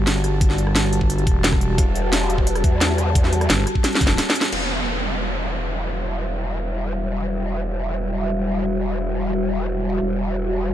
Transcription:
Already playing: G1 G3 F#4 A5
0.07 snare, closed hi-hat
0.24 cross-stick, closed hi-hat
0.41 kick, closed hi-hat
0.50 snare
0.58 closed hi-hat
0.67 cross-stick
0.75 snare, closed hi-hat
0.93 closed hi-hat
1.01 kick
1.10 closed hi-hat
1.18 closed hi-hat
1.27 E1, kick, closed hi-hat
1.44 snare, closed hi-hat
1.53 kick, cross-stick
1.61 closed hi-hat
1.78 E1, kick, closed hi-hat
1.95 closed hi-hat
2.13 snare, closed hi-hat
2.30 closed hi-hat
2.38 kick
2.47 closed hi-hat
2.55 cross-stick, closed hi-hat
2.64 E2, kick, closed hi-hat
2.81 snare, closed hi-hat
2.98 cross-stick, closed hi-hat
3.15 kick, closed hi-hat
3.24 snare
3.33 closed hi-hat
3.41 cross-stick, closed hi-hat
3.50 G1, snare, closed hi-hat
3.67 cross-stick, closed hi-hat
3.75 kick
3.84 snare, closed hi-hat
3.93 snare, closed hi-hat
4.01 F#1, kick, closed hi-hat
4.07 snare, closed hi-hat
4.18 snare, closed hi-hat
4.30 snare
4.35 closed hi-hat
4.41 snare
4.53 E1 G3 F#4 E5, crash, downlifter
10.01 E1 D5

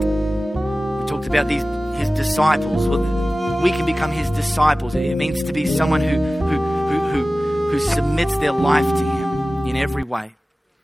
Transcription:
Already playing: G#1 G#3 D#4 F4 C5
0.40 muted upright bass stroke
0.54 C2 G4
1.27 A#1 F4
2.00 G#1 D#4
2.36 G#3 D#4 F4 A#4
2.73 G#1 F#3 C4 F4 A#4
3.32 muted upright bass stroke
3.47 C2
4.20 G#1
4.92 C2 F#3 C4 F4 C5
5.30 C2
5.65 C#2 F3 C4 D#4
5.69 G#4
5.75 A#4
6.40 D#2 G4
7.13 D#2 G#4
7.85 G#1 F4
8.24 G4
8.44 muted upright bass stroke
8.58 D#2 F3 C4 C#4
8.62 F4
8.68 G4
9.18 muted upright bass stroke
9.32 C#2

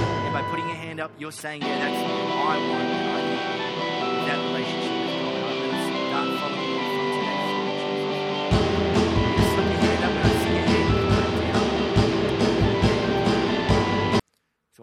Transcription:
Already playing: B4
1.62 E2 B2 E3 G3 B3
1.66 E4
2.05 E2 B2 E3 G3 B3
2.09 E4
2.27 E2 B2 E3 G3 B3 E4 B5
2.49 E2 B2 E3 G3 B3 E4
2.73 G5
2.91 E2 B2 E3 G3 B3
2.95 E4
3.12 E2 B2 E3 G3 B3 G5
3.17 E4
3.33 E2 B2 E3 G3 B3 E4 G5
3.59 A5
3.77 E2 B2 E3 G3 B3
3.81 E4 B5
3.98 E2 B2 E3 G3 B3 E4
4.02 E6
4.18 E2 B2 E3 G3 B3 E4
4.63 E2 B2 E3 G3 B3 E4
4.84 E2 B2 E3 G3 B3 E4
5.05 C3 E3 G3 C4 E4
5.48 C3 E3 G3 C4 E4
5.70 C3 E3 G3 C4 E4 A5
5.84 B5
5.92 C3 E3 G3 C4 E4 C6
6.13 E6
6.35 C3 E3 G3 C4 E4
6.56 C3 E3 G3 C4 E4 C6
6.77 G2 D3 G3 B3 D4 B5
6.81 G4
7.21 G2 D3 G3 B3 D4 G4
7.43 G2 D3 G3 B3 D4 G4
7.65 G2 D3 G3 B3 D4 G4
8.08 G2 D3 G3 B3 D4
8.13 G4
8.29 G2 D3 G3 B3 D4
8.33 G4
8.50 E1 E2 B2 E3 G3 E4, kick, snare, crash
8.54 G4
8.73 E1
8.93 E1 E2 B2 E3 G3 E4 G4, snare, crash
9.14 E2 B2 E3 G3 E4 B5, kick
9.18 G4
9.36 E1 E2 B2 E3 G3 E4, kick, snare, crash
9.40 G4
9.59 E1 G5
9.79 E1 E2 B2 E3 G3 E4 G4, snare, crash
9.99 E2 B2 E3 G3 E4 G5
10.03 D2 G4
10.21 E1 E2 B2 E3 G3 E4 G4 G5, kick, snare, crash
10.46 E1 A5
10.65 E1 E2 B2 E3 G3 E4 G4 B5, snare, crash
10.87 E1 E2 B2 E3 G3 E4 G4 E6, kick
11.08 E1 E2 B2 E3 G3 E4 G4, kick, snare, crash
11.32 E1
11.52 D2 E2 B2 E3 G3 E4, snare, crash
11.56 G4
11.74 E2 B2 E3 G3 E4 G4
11.95 C2 C3 E3 G3 E4 G4, kick, snare, crash
12.18 C2
12.38 C2 C3 E3 G3 E4 G4, snare, crash
12.60 C3 E3 G3 E4 G4, kick
12.65 A5
12.69 A5
12.74 B5
12.80 C2 C3 E3 G3 E4 G4, kick, snare, crash
12.85 C6
13.04 C2 G5
13.23 C2 C3 E3 G3 E4 G4, snare, crash
13.46 A1 C3 E3 G3 E4 G4 A5
13.67 G1 G2 D3 G3 B3 D4 G4 B5, kick, snare, crash
13.90 G1
14.11 G1 G2 D3 G3 B3 D4 G4, snare, crash

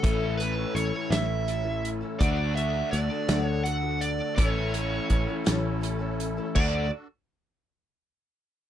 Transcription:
Already playing: A4
0.03 A1 A2 E3 A3 C#4 E4 A4, kick, closed hi-hat
0.37 A3 C#4 B4, closed hi-hat
0.42 E4 A4
0.57 A3 C#4 E4 A4
0.75 A1 C#5, closed hi-hat
0.94 A3 C#4 E4 A4
1.10 A1 A2 E3 A3 C#4 E4 A4 E5, snare, closed hi-hat
1.47 A3 C#4 E4 A4, closed hi-hat
1.64 A3 C#4 E4 A4
1.85 closed hi-hat
2.01 A3 C#4 E4 A4
2.19 D2 D3 A3 D4 F#4 A4 D5, kick, closed hi-hat
2.55 A3 D4 F#4 A4 E5, closed hi-hat
2.74 D4 F#4 A4
2.91 D2 D5, closed hi-hat
3.12 D4 F#4 A4
3.28 D2 D3 A3 D4 F#4 A4, snare, closed hi-hat
3.44 C#5
3.64 A3 D4 F#4 F#5, closed hi-hat
3.68 A4
3.83 D4 F#4 A4
4.01 D5, closed hi-hat
4.18 D4 F#4 A4
4.36 A1 A2 E3 A3 C#4 E4 A4 C#5, kick, closed hi-hat
4.72 A3 C#4 E4 A4, closed hi-hat
4.89 A3 C#4 E4 A4
5.10 A1, kick, closed hi-hat
5.28 A3 C#4 E4 A4
5.44 A1 A2 E3 A3 C#4 E4 A4, snare, closed hi-hat
5.81 A3 C#4 E4 A4, closed hi-hat
5.99 A3 C#4 E4 A4
6.20 closed hi-hat
6.37 A3 C#4 E4 A4
6.55 D2 D3 A3 D4 F#4 A4 D5, kick, crash

